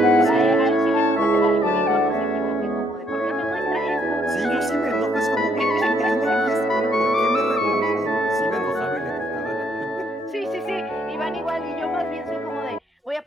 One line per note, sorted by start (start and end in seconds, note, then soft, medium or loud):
0.00 0.28 G#2 loud
0.00 0.29 B3 medium
0.00 0.26 E4 medium
0.00 0.25 B4 loud
0.00 0.26 F#5 loud
0.24 1.17 A2 medium
0.24 0.74 C#4 medium
0.24 0.73 E4 medium
0.24 0.69 A4 medium
0.24 0.70 E5 loud
0.70 1.18 C#4 medium
0.70 1.18 E4 medium
0.70 1.15 C#5 loud
0.93 1.15 A5 loud
1.16 1.65 C#2 medium
1.16 1.66 G#3 medium
1.16 1.61 E4 medium
1.16 1.64 E5 medium
1.16 1.40 C#6 loud
1.41 1.47 B5 loud
1.62 2.14 D2 medium
1.62 1.88 F#3 medium
1.62 2.14 D4 medium
1.62 2.09 D5 medium
1.62 1.88 A5 loud
1.87 1.99 G#3 medium
1.87 2.11 F#5 loud
2.10 2.85 E2 medium
2.10 2.62 A3 medium
2.10 2.62 C#4 medium
2.10 2.82 C#5 medium
2.10 2.59 E5 medium
2.60 2.85 G#3 medium
2.60 2.85 B3 medium
3.07 3.57 A2 medium
3.07 3.22 C#4 medium
3.07 3.23 A4 medium
3.07 3.32 C#5 medium
3.07 3.21 C#5 medium
3.20 3.34 E4 medium
3.20 3.33 C#5 medium
3.20 3.33 E5 medium
3.31 3.45 C#4 medium
3.31 3.46 A4 medium
3.31 3.44 C#5 medium
3.31 3.56 G#5 medium
3.43 3.54 E4 medium
3.43 3.55 C#5 medium
3.43 3.55 E5 medium
3.54 4.01 D2 medium
3.54 3.68 F#4 medium
3.54 3.69 A4 medium
3.54 3.78 A5 medium
3.54 3.67 A5 medium
3.66 3.79 D4 medium
3.66 3.80 F#4 medium
3.66 3.79 F#5 medium
3.76 3.91 F#4 medium
3.76 3.91 A4 medium
3.76 3.90 A5 medium
3.76 3.90 B5 medium
3.88 4.00 D4 medium
3.88 4.01 F#4 medium
3.88 4.00 F#5 medium
3.88 3.99 A5 medium
3.98 4.91 E2 medium
3.98 4.13 B3 medium
3.98 4.15 E4 medium
3.98 4.13 D5 medium
3.98 4.21 G#5 medium
4.11 4.25 D4 medium
4.11 4.27 G#4 medium
4.11 4.25 E5 medium
4.22 4.37 B3 medium
4.22 4.39 E4 medium
4.22 4.37 D5 medium
4.22 4.47 G#5 medium
4.35 4.46 D4 medium
4.35 4.48 G#4 medium
4.35 4.45 E5 soft
4.45 4.60 B3 medium
4.45 4.61 E4 medium
4.45 4.60 D5 medium
4.45 4.69 F#5 loud
4.58 4.71 D4 medium
4.58 4.72 G#4 medium
4.58 4.73 E5 medium
4.69 4.83 B3 medium
4.69 4.84 E4 medium
4.69 4.85 D5 medium
4.69 4.91 E5 medium
4.81 4.92 D4 medium
4.81 4.92 G#4 medium
4.81 4.93 E5 medium
4.91 5.38 A2 medium
4.91 5.05 A3 medium
4.91 5.06 E4 medium
4.91 5.06 C#5 medium
4.91 5.02 E5 medium
5.04 5.17 C#4 medium
5.04 5.18 A4 medium
5.04 5.19 E5 medium
5.15 5.28 A3 medium
5.15 5.29 E4 medium
5.15 5.29 C#5 medium
5.15 5.36 A5 medium
5.26 5.37 C#4 medium
5.26 5.37 A4 medium
5.26 5.38 E5 medium
5.37 5.84 G#2 medium
5.37 5.51 B3 medium
5.37 5.49 E4 medium
5.37 5.51 D5 medium
5.37 5.47 B5 medium
5.48 5.62 D4 medium
5.48 5.61 G#4 medium
5.48 5.64 E5 medium
5.59 5.74 B3 medium
5.59 5.72 E4 medium
5.59 5.74 D5 medium
5.59 5.72 C#6 loud
5.71 5.82 D4 medium
5.71 5.82 G#4 medium
5.71 5.83 E5 medium
5.71 5.82 B5 medium
5.82 7.60 A2 medium
5.82 5.96 A3 medium
5.82 5.95 E4 medium
5.82 5.97 C#5 medium
5.82 5.92 A5 loud
5.94 6.07 C#4 medium
5.94 6.05 A4 medium
5.94 6.09 E5 medium
6.03 6.19 A3 medium
6.03 6.17 E4 medium
6.03 6.13 A5 medium
6.08 6.21 C#5 medium
6.15 6.27 C#4 medium
6.15 6.26 A4 medium
6.15 6.28 E5 medium
6.26 6.41 A3 medium
6.26 6.39 E4 medium
6.26 6.43 C#5 medium
6.26 6.49 F#5 loud
6.37 6.51 C#4 medium
6.37 6.50 A4 medium
6.41 6.52 E5 medium
6.48 6.62 A3 medium
6.48 6.61 E4 medium
6.48 6.63 C#5 medium
6.48 6.69 E5 medium
6.60 6.71 C#4 medium
6.60 6.70 A4 medium
6.60 6.72 E5 medium
6.70 6.85 A3 medium
6.70 6.83 F#4 medium
6.70 6.86 B4 medium
6.70 6.80 B5 loud
6.82 6.95 B3 medium
6.82 6.95 A4 medium
6.82 6.97 D5 medium
6.92 7.07 A3 medium
6.92 7.06 F#4 medium
6.92 7.07 B4 medium
6.92 7.16 C#6 loud
7.04 7.16 B3 medium
7.04 7.16 A4 medium
7.04 7.16 D5 medium
7.14 7.29 A3 medium
7.14 7.29 F#4 medium
7.14 7.30 B4 medium
7.14 7.36 D6 loud
7.27 7.40 B3 medium
7.27 7.40 A4 medium
7.27 7.42 D5 medium
7.35 7.51 A3 medium
7.35 7.51 F#4 medium
7.35 7.59 E6 loud
7.41 7.52 B4 medium
7.50 7.60 B3 medium
7.50 7.60 A4 medium
7.50 7.61 D5 medium
7.57 8.08 G#2 medium
7.57 7.74 G#3 medium
7.57 7.73 E4 medium
7.57 7.81 C#6 loud
7.62 7.75 G#5 medium
7.72 7.86 B3 medium
7.72 7.84 G#4 medium
7.72 7.85 E5 medium
7.82 7.97 G#3 medium
7.82 7.96 E4 medium
7.82 7.97 G#5 medium
7.82 7.93 B5 medium
7.94 8.06 B3 medium
7.94 8.05 G#4 medium
7.94 8.06 E5 soft
8.05 8.53 A2 medium
8.05 8.19 A3 medium
8.05 8.18 E4 medium
8.05 8.22 E5 medium
8.05 8.50 A5 medium
8.16 8.29 C#4 soft
8.16 8.28 A4 medium
8.16 8.32 C#5 medium
8.27 8.41 A3 medium
8.27 8.40 E4 medium
8.27 8.42 E5 medium
8.39 8.50 C#4 medium
8.39 8.49 A4 soft
8.39 8.51 C#5 soft
8.49 8.97 F#2 medium
8.49 8.64 A3 medium
8.49 8.63 A4 medium
8.49 8.73 C#5 medium
8.49 8.64 F#5 medium
8.61 8.75 C#4 soft
8.61 8.74 F#4 medium
8.61 8.75 C#5 soft
8.73 8.88 A3 medium
8.73 8.87 A4 soft
8.73 8.86 F#5 medium
8.73 8.99 F#5 medium
8.85 8.97 C#4 soft
8.85 8.96 F#4 soft
8.85 8.97 C#5 soft
8.97 9.49 E2 medium
8.97 9.11 E4 medium
8.97 9.10 B4 medium
8.97 9.11 D5 soft
8.97 9.12 G#5 medium
9.08 9.23 D4 soft
9.08 9.21 G#4 soft
9.08 9.23 E5 soft
9.08 9.19 A5 medium
9.20 9.37 E4 soft
9.20 9.32 B4 soft
9.20 9.33 D5 soft
9.20 9.47 G#5 medium
9.31 9.43 G#4 soft
9.31 9.44 E5 soft
9.35 9.46 D4 soft
9.44 10.20 A2 medium
9.44 9.61 E4 soft
9.44 9.57 A4 soft
9.44 9.59 C#5 soft
9.44 10.19 A5 medium
9.56 9.73 C#4 soft
9.56 9.71 C#5 soft
9.56 9.70 E5 soft
9.68 9.85 E4 soft
9.68 9.83 A4 soft
9.68 9.82 C#5 soft
9.81 9.95 C#4 soft
9.81 9.92 C#5 soft
9.81 9.94 E5 soft
9.93 10.09 E4 soft
9.93 10.08 A4 soft
9.93 10.07 C#5 soft
10.06 10.22 C#4 soft
10.06 10.20 C#5 soft
10.06 10.21 E5 soft
10.19 10.34 E4 soft
10.19 10.31 A4 soft
10.19 10.34 C#5 soft
10.29 10.43 C#4 soft
10.29 10.40 C#5 soft
10.29 10.42 E5 soft
10.41 10.84 A2 medium
10.41 10.66 C#5 medium
10.41 11.36 F#5 medium
10.65 10.89 A3 soft
10.65 10.87 C#4 soft
10.65 10.91 G#5 medium
10.88 11.30 D2 medium
10.88 11.13 A3 soft
10.88 11.10 F#4 soft
10.88 11.15 A5 medium
11.11 11.36 A3 soft
11.11 11.34 F#4 soft
11.11 11.28 B5 medium
11.26 11.33 A5 medium
11.34 11.75 E2 medium
11.34 11.82 E5 soft
11.34 11.40 G#5 medium
11.57 12.03 D4 soft
11.57 12.02 E4 soft
11.57 11.82 G#5 medium
11.81 12.21 E2 medium
11.81 12.12 D5 medium
11.81 12.05 F#5 medium
12.04 12.26 D4 soft
12.04 12.26 E4 soft
12.04 12.26 E5 medium
12.26 12.66 A2 medium
12.26 12.48 C#4 soft
12.26 12.48 E4 soft
12.26 12.71 C#5 medium
12.26 12.51 E5 medium
12.49 12.71 C#4 soft
12.49 12.71 E4 soft
12.49 12.72 A5 medium
12.70 12.79 G#2 medium
12.70 12.79 D4 soft
12.70 12.79 E4 soft
12.70 12.79 E5 medium
12.70 12.79 B5 medium